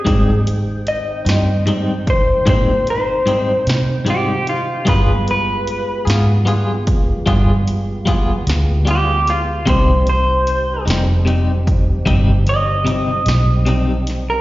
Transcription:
<<
  \new Staff \with { instrumentName = "Clean electric guitar" } { \time 12/8 \key c \minor \tempo 4. = 50 aes'8 r8 ees''4. c''8 c''8 c''4 r8 g'8 f'8 | b'8 b'4 r2. r8 g'8 f'8 | c''8 c''4 r2 ees''2~ ees''16 bes'16 | }
  \new Staff \with { instrumentName = "Tonewheel organ" } { \time 12/8 \key c \minor <ees c' ees' g''>1. | <aes b f' g'>1. | <g c' ees' g'>1. | }
  \new Staff \with { instrumentName = "Clean electric guitar" } { \time 12/8 \key c \minor <aes, g c' ees'>8 r4 <g c' ees'>8 <aes, g c' ees'>8 r8 <aes, g c' ees'>8 r8 <aes, g c' ees'>8 r8 <aes, g c' ees'>8 r8 | <g b f' aes'>8 r4 <b f' aes'>8 <g b f' aes'>8 r8 <g b f' aes'>8 r8 <g b f' aes'>8 r8 <g b f' aes'>8 r8 | <c g c' ees'>8 r4 <g c' ees'>8 <c g c' ees'>8 r8 <c g c' ees'>8 r8 <c g c' ees'>8 r8 <c g c' ees'>8 r8 | }
  \new Staff \with { instrumentName = "Fingered electric bass" } { \clef bass \time 12/8 \key c \minor aes,4. g,4. bes,4. c4. | g,4. aes,4. g,4. d,4. | c,4. f,,4. g,,4. b,,4. | }
  \new DrumStaff \with { instrumentName = "Drums" } \drummode { \time 12/8 <hh bd>8 hh8 hh8 <hh sn>8 hh8 <hh bd>8 <hh bd>8 hh8 hh8 <hh sn>8 hh8 hh8 | <hh bd>8 hh8 hh8 <hh sn>8 hh8 <hh bd>8 <hh bd>8 hh8 <hh bd>8 <hh sn>8 hh8 <hh sn>8 | <hh bd>8 hh8 hh8 <hh sn>8 hh8 <hh bd>8 <hh bd>8 hh8 hh8 <hh sn>8 hh8 <hh sn>8 | }
>>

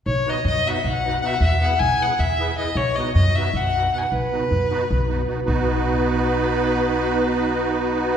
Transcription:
<<
  \new Staff \with { instrumentName = "Violin" } { \time 7/8 \key b \major \tempo 4 = 154 cis''8 dis''8 dis''8 e''32 fis''32 e''16 fis''4 fis''32 e''32 fis''16 | e''8 fis''8 gis''8 fis''8 e''4 dis''8 | cis''8 dis''8 dis''8 e''8 fis''4 fis''32 gis''32 fis''16 | b'2. r8 |
b'2.~ b'8~ | b'2.~ b'8 | }
  \new Staff \with { instrumentName = "Accordion" } { \time 7/8 \key b \major r8 <b dis' fis' b'>8 r8 <b dis' fis' b'>8 r8 <b dis' fis' b'>8 <b dis' fis' b'>8 | r8 <b e' gis' b'>8 r8 <b e' gis' b'>8 r8 <b e' gis' b'>8 <b e' gis' b'>8 | r8 <b dis' fis' b'>8 r8 <b dis' fis' b'>8 r8 <b dis' fis' b'>8 <b dis' fis' b'>8 | r8 <b dis' fis' b'>8 r8 <b dis' fis' b'>8 r8 <b dis' fis' b'>8 <b dis' fis' b'>8 |
<b dis' fis' b'>2.~ <b dis' fis' b'>8~ | <b dis' fis' b'>2.~ <b dis' fis' b'>8 | }
  \new Staff \with { instrumentName = "Upright bass" } { \clef bass \time 7/8 \key b \major b,,4 fis,8 r8 b,,4. | e,4 b,,8 r8 e,4. | b,,4 fis,8 r8 b,,4. | b,,4 fis,8 r8 b,,4. |
b,,2.~ b,,8~ | b,,2.~ b,,8 | }
>>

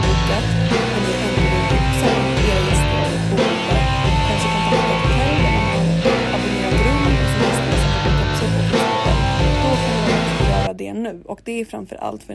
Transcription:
<<
  \new Staff \with { instrumentName = "Distorted electric guitar" } { \clef bass \time 4/4 \key a \dorian \tempo 4 = 90 <a, e a>8 <a, e>8 <b, fis b>4 <a, e a>8 <c g c'>4 <g, d g>8 | <d a d'>8 <a, e>8 <a e' a'>8 <c g c'>8 <d a d'>8 <a, e a>4 <c g c'>8 | <a, e a>8 <a, e>8 <b, fis b>4 <a, e a>8 <c g c'>4 <g, d g>8 | <d a d'>8 <a, e>8 <a e' a'>8 <c g c'>8 <d a d'>8 <a, e a>4 <c g c'>8 | }
  \new Staff \with { instrumentName = "Overdriven electric guitar" } { \clef bass \time 4/4 \key a \dorian <a, e a>8 <a, e>8 <b, fis b>4 <a, e a>8 <c g c'>4 <g, d g>8 | <d a d'>8 <a, e>8 <a e' a'>8 <c g c'>8 <d a d'>8 <a, e a>4 <c g c'>8 | <a, e a>8 <a, e>8 <b, fis b>4 <a, e a>8 <c g c'>4 <g, d g>8 | <d a d'>8 <a, e>8 <a e' a'>8 <c g c'>8 <d a d'>8 <a, e a>4 <c g c'>8 | }
  \new Staff \with { instrumentName = "Fingered electric bass" } { \clef bass \time 4/4 \key a \dorian a,,8 a,,8 b,,4 a,,8 c,4 g,,8 | d,8 a,,8 a,8 c,8 d,8 a,,4 c,8 | a,,8 a,,8 b,,4 a,,8 c,4 g,,8 | d,8 a,,8 a,8 c,8 d,8 a,,4 c,8 | }
  \new DrumStaff \with { instrumentName = "Drums" } \drummode { \time 4/4 <cymc bd>8 hho8 <hho sn>8 hho8 <hho bd>8 <hho bd>8 <hho sn>8 <cymc bd>8 | bd8 hho8 <hho sn>8 <hho bd>8 <hho bd>8 hho8 <hho sn>16 sn16 <hho bd>16 sn16 | <hho bd>8 hho8 <hho sn>8 hho8 <hho bd>8 <hho bd>8 <hho sn>8 <cymc bd>8 | bd8 hho8 <hho sn>8 <hho bd>8 <hho bd>8 hho8 <hho sn>16 sn16 <hho bd>16 sn16 | }
>>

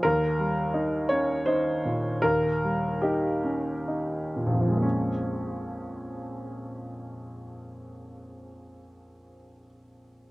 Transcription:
<<
  \new Staff \with { instrumentName = "Grand piano" } { \time 3/4 \key bes \dorian \tempo 4 = 66 bes'4. des''8 c''4 | bes'4 g'4. r8 | <bes,, f, f aes bes des'>2.~ | <bes,, f, f aes bes des'>2. | }
  \new Staff \with { instrumentName = "Grand piano" } { \time 3/4 \key bes \dorian ees,8 g8 ees'8 des'8 ees'8 bes,8 | ees,8 g8 ees'8 des'8 ees'8 bes,8 | r2. | r2. | }
>>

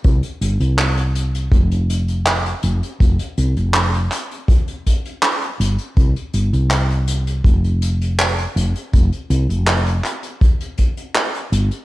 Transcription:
<<
  \new Staff \with { instrumentName = "Fretless electric bass" } { \clef bass \time 4/4 \key f \mixolydian \tempo 4 = 81 c,16 r16 g,,16 c,4~ c,16 f,,4~ f,,16 r16 f,,16 r16 | f,,16 r16 c,16 f,,8. r2 g,,16 r16 | c,16 r16 g,,16 c,4~ c,16 f,,4~ f,,16 r16 f,,16 r16 | f,,16 r16 c,16 f,,8. r2 g,,16 r16 | }
  \new DrumStaff \with { instrumentName = "Drums" } \drummode { \time 4/4 <hh bd>16 hh16 hh16 hh16 <hc hh>16 hh16 hh16 hh16 <hh bd>16 hh16 hh16 hh16 <hc hh>16 hh16 hh16 hh16 | <hh bd>16 hh16 hh16 hh16 <hc hh>16 hh16 <hc hh>16 hh16 <hh bd>16 hh16 <hh bd>16 hh16 <hc hh>16 hh16 hh16 hh16 | <hh bd>16 hh16 hh16 hh16 <hc hh>16 hh16 hh16 hh16 <hh bd>16 hh16 hh16 hh16 <hc hh>16 hh16 hh16 hh16 | <hh bd>16 hh16 hh16 hh16 <hc hh>16 hh16 <hc hh>16 hh16 <hh bd>16 hh16 <hh bd>16 hh16 <hc hh>16 hh16 hh16 hh16 | }
>>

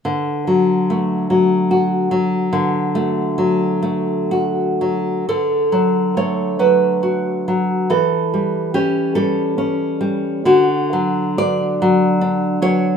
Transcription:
\new Staff \with { instrumentName = "Nylon-string guitar" } { \time 6/8 \key d \major \tempo 4. = 46 << { r2. | r2. | a'4 cis''8 b'4. | a'4 g'8 a'4. |
fis'4 d''4. cis''8 | } \\ { d8 fis8 a8 fis8 fis'8 fis8 | d8 a8 fis8 a8 fis'8 fis8 | d8 fis8 a8 fis8 fis'8 fis8 | e8 g8 cis'8 g8 cis'8 g8 |
d8 fis8 d'8 fis8 d'8 fis8 | } >> }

